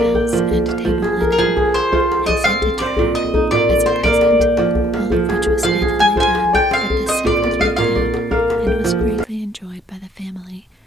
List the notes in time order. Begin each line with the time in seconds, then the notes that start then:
Already playing: A#2 A#3 D5 D#5 F5
0.06 djembe tone
0.14 G5, djembe bass
0.23 djembe slap
0.33 F3, djembe slap
0.43 djembe slap
0.51 djembe bass
0.60 djembe tone
0.68 F5, djembe slap
0.85 F3, djembe bass
1.02 G#4, djembe slap
1.13 djembe slap, djembe tone
1.21 A#4, djembe bass
1.32 A#4
1.38 F3 G#4, djembe slap
1.57 G#4, djembe slap, djembe bass
1.66 djembe tone
1.74 C5, djembe slap
1.92 F4 C5, djembe bass
2.12 djembe slap
2.19 djembe tone
2.26 D5 D#5, djembe bass
2.37 djembe slap
2.44 C4 F5, djembe slap
2.55 djembe slap
2.62 djembe bass
2.71 djembe tone
2.79 C5 D5, djembe slap
2.89 djembe slap
2.97 A#2, djembe bass
3.15 D#5
3.24 djembe tone
3.34 D#4, djembe bass
3.51 A#2 D5, djembe slap
3.69 D5, djembe slap, djembe bass
3.77 djembe slap, djembe tone
3.86 C5, djembe slap
3.96 djembe slap
4.03 A#3 D5 F5, djembe slap, djembe bass
4.21 djembe slap
4.31 djembe slap, djembe tone
4.40 G5, djembe slap, djembe bass
4.57 F3, djembe slap
4.75 djembe slap, djembe bass
4.84 djembe slap, djembe tone
4.94 F5, djembe slap
5.03 djembe slap
5.10 F3, djembe bass
5.29 G#4, djembe slap
5.37 djembe slap, djembe tone
5.47 djembe bass
5.63 F3 F5, djembe slap
5.82 G#4, djembe slap, djembe bass
5.90 djembe tone
5.99 G#5, djembe slap
6.16 F4 C5, djembe bass
6.20 G#5
6.35 djembe slap
6.44 djembe tone
6.53 D5 G5, djembe bass
6.64 djembe slap
6.71 C4 F5, djembe slap
6.82 djembe slap
6.90 djembe bass
6.99 djembe tone
7.06 C5 D#5, djembe slap
7.16 djembe slap
7.25 A#2 D5, djembe bass
7.42 D5, djembe slap
7.52 djembe slap, djembe tone
7.59 D#5 F5, djembe bass
7.76 A#2 F5, djembe slap
7.96 D5, djembe slap, djembe bass
8.06 djembe tone
8.14 djembe slap
8.31 A#3 F5, djembe bass
8.40 djembe slap
8.50 djembe slap
8.58 djembe tone
8.67 G5, djembe bass
8.75 djembe slap
8.84 F3, djembe slap
8.92 djembe slap
9.01 djembe bass
9.10 djembe tone
9.18 F5, djembe slap